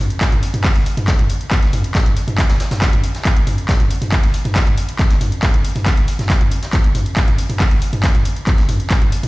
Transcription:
0.10 closed hi-hat
0.21 kick, snare, clap, closed hi-hat
0.32 closed hi-hat, mid tom
0.43 closed hi-hat, open hi-hat
0.54 closed hi-hat, mid tom
0.64 kick, clap, closed hi-hat, open hi-hat
0.76 closed hi-hat
0.86 closed hi-hat, open hi-hat
0.97 closed hi-hat, mid tom
1.08 kick, snare, clap, closed hi-hat
1.19 closed hi-hat, mid tom
1.29 closed hi-hat, open hi-hat
1.41 closed hi-hat
1.51 kick, clap, closed hi-hat
1.63 snare, closed hi-hat
1.73 closed hi-hat, mid tom, open hi-hat
1.84 closed hi-hat
1.95 kick, snare, clap, closed hi-hat
2.06 closed hi-hat, mid tom
2.17 closed hi-hat, open hi-hat
2.27 closed hi-hat, mid tom
2.38 kick, snare, clap, closed hi-hat
2.49 snare, closed hi-hat
2.60 snare, closed hi-hat, open hi-hat
2.71 snare, closed hi-hat, mid tom
2.82 kick, snare, clap, closed hi-hat
2.93 closed hi-hat, mid tom
3.03 closed hi-hat, open hi-hat
3.15 snare, closed hi-hat
3.25 kick, clap, closed hi-hat
3.36 closed hi-hat
3.47 closed hi-hat, mid tom, open hi-hat
3.58 closed hi-hat
3.69 kick, snare, clap, closed hi-hat
3.80 closed hi-hat, mid tom
3.90 closed hi-hat, open hi-hat
4.02 closed hi-hat, mid tom
4.12 kick, clap, closed hi-hat, open hi-hat
4.23 closed hi-hat
4.34 closed hi-hat, open hi-hat
4.45 closed hi-hat, mid tom
4.55 kick, snare, clap, closed hi-hat
4.67 closed hi-hat, mid tom
4.77 closed hi-hat, open hi-hat
4.89 closed hi-hat
4.99 kick, clap, closed hi-hat
5.10 snare, closed hi-hat
5.20 closed hi-hat, mid tom, open hi-hat
5.32 closed hi-hat
5.42 kick, snare, clap, closed hi-hat
5.54 closed hi-hat, mid tom
5.65 closed hi-hat, open hi-hat
5.75 closed hi-hat, mid tom
5.86 kick, clap, closed hi-hat
5.97 closed hi-hat
6.08 closed hi-hat, open hi-hat
6.19 snare, closed hi-hat, mid tom
6.30 kick, snare, clap, closed hi-hat
6.41 closed hi-hat, mid tom
6.51 closed hi-hat, open hi-hat
6.62 snare, closed hi-hat
6.73 kick, clap, closed hi-hat
6.84 closed hi-hat
6.95 closed hi-hat, mid tom, open hi-hat
7.06 closed hi-hat
7.16 kick, snare, clap, closed hi-hat
7.28 closed hi-hat, mid tom
7.38 closed hi-hat, open hi-hat
7.50 closed hi-hat, mid tom
7.60 kick, clap, closed hi-hat, open hi-hat
7.71 closed hi-hat
7.82 closed hi-hat, open hi-hat
7.93 closed hi-hat, mid tom
8.03 kick, snare, clap, closed hi-hat
8.15 closed hi-hat, mid tom
8.25 closed hi-hat, open hi-hat
8.36 closed hi-hat
8.47 kick, clap, closed hi-hat
8.58 snare, closed hi-hat
8.68 closed hi-hat, mid tom, open hi-hat
8.80 closed hi-hat
8.90 kick, snare, clap, closed hi-hat
9.02 closed hi-hat, mid tom
9.12 closed hi-hat, open hi-hat
9.23 closed hi-hat, mid tom

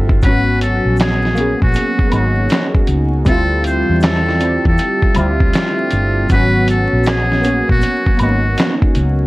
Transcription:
Already playing: G1 D3 G3 A3 C4 D4 E4 F#4 A4 E5
0.09 kick
0.22 G#1 F#3 B3 B4, kick, closed hi-hat, shaker
0.26 C#4 F#4
0.61 A4, closed hi-hat, shaker
0.85 A#1
0.97 G#4, closed hi-hat, shaker
1.01 snare, clap
1.25 snare
1.35 A#3 B3 C#4, closed hi-hat, shaker
1.41 G#4
1.62 A#1 F#4, kick
1.74 closed hi-hat, shaker
1.99 muted fingered electric bass stroke, kick
2.07 A#3 B3
2.11 G#1 C#4 D#4 F#4, closed hi-hat, high woodblock, shaker
2.49 snare, clap, closed hi-hat, shaker
2.75 kick
2.87 C#2, closed hi-hat, shaker
3.25 D2 D3 G3 A3 C4 D4 G4 A4 E5, kick, closed hi-hat, shaker
3.29 E4 F4
3.64 C5, closed hi-hat, shaker
3.89 E2
4.01 A4, snare, clap, closed hi-hat, shaker
4.28 snare
4.40 G3 C4 E4, closed hi-hat, shaker
4.45 G4
4.65 E2 A4, kick
4.78 closed hi-hat, shaker
5.03 muted fingered electric bass stroke, kick
5.14 D2 G3 C4 E5, closed hi-hat, high woodblock, shaker
5.19 F4 G4
5.40 kick
5.53 snare, clap, closed hi-hat, shaker
5.90 G1, closed hi-hat, shaker
6.29 G#1 F#3 B3 C#4 F#4 B4, kick, closed hi-hat, shaker
6.34 C#4 F#4
6.68 A4, closed hi-hat, shaker
6.93 A#1
7.04 snare, closed hi-hat, shaker
7.08 G#4, clap
7.32 snare
7.41 A#3 B3 C#4, closed hi-hat, shaker
7.47 F#4
7.69 A#1 F#4, kick
7.81 closed hi-hat, shaker
8.06 muted fingered electric bass stroke, kick
8.17 G#1 A#3 B3, closed hi-hat, high woodblock, shaker
8.21 C#4 D#4 F#4
8.57 snare, clap, closed hi-hat, shaker
8.82 kick
8.95 C#2, closed hi-hat, shaker

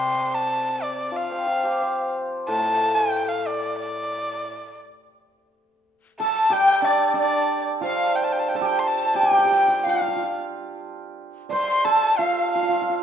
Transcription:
Already playing: C3 G3 C6
0.34 A5
0.83 D5
1.12 F3
1.17 F5
1.32 C4
1.47 F4
1.63 G4
1.82 C5
2.48 A2 A5
2.95 G5
3.29 F5
3.47 D5
3.80 D5
6.20 A4 A5
6.50 G3 G4 G5
6.82 D4 D5
7.14 D4
7.18 D5
7.81 F3 F4 F5
8.16 G5
8.24 A5
8.32 G5
8.39 A5
8.49 G5
8.55 A4 A5
8.61 G4 G5
8.66 G5
8.79 A5 C6
8.88 A5
9.14 G3 G4 G5
9.20 G4 G5
9.31 G4
9.39 G4
9.45 G4
9.52 G4
9.68 G4
9.84 F4 F5
9.89 F5
9.93 F4
10.01 F4
10.08 F4
10.16 F4
10.23 F4
11.49 C5 D5 C6
11.54 C6
11.84 A4 A5
12.18 F4 F5
12.52 F4 F5
12.62 F4
12.69 F4
12.74 F4
12.82 F4
12.90 F4

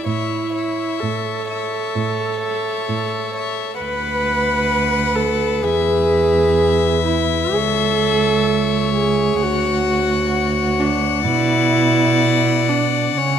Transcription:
0.06 A2 E4 C#5 E5
0.55 C#5 E5
1.01 A2 A4
1.49 C#5 E5
1.96 A2
2.41 C#5 E5
2.89 A2
3.34 C#5 E5
3.79 D2 B4 F#5
5.16 A4
5.62 E2 G#4 E5
7.05 E4
7.55 C#2 A4 C#5
8.95 G#4
9.41 D2 F#4 F#5
10.79 D4
11.26 B2 E4 D5
12.69 D4
13.17 C#3 C#4 C#5

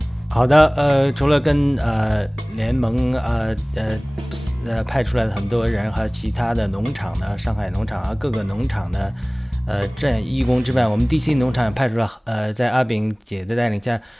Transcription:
0.00 A1, kick, closed hi-hat
0.30 kick, closed hi-hat
0.60 A1, kick, closed hi-hat
0.90 cross-stick, closed hi-hat
1.05 A1
1.20 kick, closed hi-hat
1.49 G#1, kick, closed hi-hat
1.79 kick, closed hi-hat
2.09 G#1, kick, closed hi-hat
2.38 cross-stick, closed hi-hat
2.55 G#1
2.68 kick, closed hi-hat
2.98 C#2, kick, closed hi-hat
3.28 kick, closed hi-hat
3.58 C#2, kick, closed hi-hat
3.88 snare
4.03 C#2
4.18 snare
4.33 snare
4.47 B1, kick, closed hi-hat
4.77 kick, closed hi-hat
5.07 B1, kick, closed hi-hat
5.37 cross-stick, closed hi-hat
5.52 B1
5.66 kick, closed hi-hat
5.96 A1, kick, closed hi-hat
6.25 kick, closed hi-hat
6.55 A1, kick, closed hi-hat
6.85 cross-stick, closed hi-hat
7.01 A1
7.15 kick, closed hi-hat
7.45 G#1, kick, closed hi-hat
7.74 kick, closed hi-hat
8.04 G#1, kick, closed hi-hat
8.34 cross-stick, closed hi-hat
8.49 G#1
8.63 kick, closed hi-hat
8.93 B1, kick, closed hi-hat
9.23 kick, closed hi-hat
9.52 B1, kick, closed hi-hat
9.82 cross-stick, closed hi-hat
9.97 B1
10.11 kick, closed hi-hat
10.41 B1, kick, crash
10.55 B2
10.69 F#2, closed hi-hat
11.00 B1, kick, closed hi-hat
11.29 snare, closed hi-hat
11.59 closed hi-hat

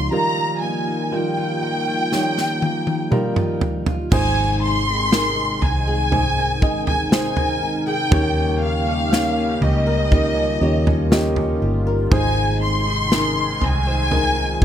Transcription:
Already playing: F3 G#3 C#4 D#4 F4 C#5 D#5 C6
0.11 D#3 G3 A#3 D#4 F4 A#4 A#5
0.37 D#4
0.62 A#3 G#5
0.87 D#4
1.11 G3 A#3 D#4 F4 A#4 G5
1.37 F4
1.62 D#4
1.87 F4
2.12 D#3 G3 D#4 F4 C#5, snare
2.37 D#4, snare
2.62 A#3, high tom
2.87 D#4, high tom
3.11 G3 A#3 D#4 F4 A#4, mid tom
3.36 F4, mid tom
3.61 D#4, floor tom
3.86 F4, floor tom
4.11 G#1 G#2 C3 D#3 G#3 D#4 G#4 C5 G#5, kick, floor tom, crash
4.37 C4
4.62 D#4 C6
4.87 C4
5.11 D#4 G#4 A#4, snare
5.37 C4
5.62 C2 D#4 G#5, floor tom
5.87 G#4
6.11 G#2 D#4 G#4 A#4 C5, floor tom
6.37 C4
6.61 G#1 D#4 G#4 D#5, kick
6.87 C4 G#5, floor tom
7.12 D#4 G#4 C5 G#5, snare
7.37 C4, floor tom
7.62 D#4
7.87 G#4 G5
8.11 D#2 C#3 D#3 G3 A#3 C#4 D#4 G4 C#5, kick, floor tom
8.37 C#4
8.62 G4 F5
8.87 C#4
9.12 A#3 C#4 D#4 G4 C#5, snare
9.37 C#4
9.61 C#2 G4 D#5, floor tom
9.87 A#4
10.11 D#3 A#3 C#4 D#4 F4 G4 A#4, kick, floor tom
10.36 C#4
10.61 D#2 A#3 C#4 D#4 G4 C#5
10.86 C#4, floor tom
11.11 A#3 C#4 D#4 G4 D#5, snare
11.36 C#4, floor tom
11.62 G1 G4
11.87 A#4
12.11 G#1 G#2 C3 D#3 G#3 D#4 G#4 C5 G#5, kick, floor tom
12.37 D#4
12.62 C4 C6
12.87 D#4
13.11 C4 D#4 G#4 A#4, snare
13.37 D#4
13.61 C2 C4 G#5, floor tom
13.87 C5
14.11 G#3 D#4 F4 G#4 A#4, floor tom
14.37 D#4

